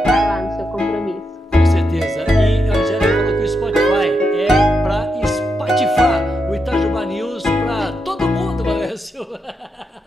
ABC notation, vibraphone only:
X:1
M:4/4
L:1/8
Q:"Swing" 1/4=81
K:C#m
V:1 name="Vibraphone"
e2 z3 c A A | G2 G2 d3 d | c6 z2 |]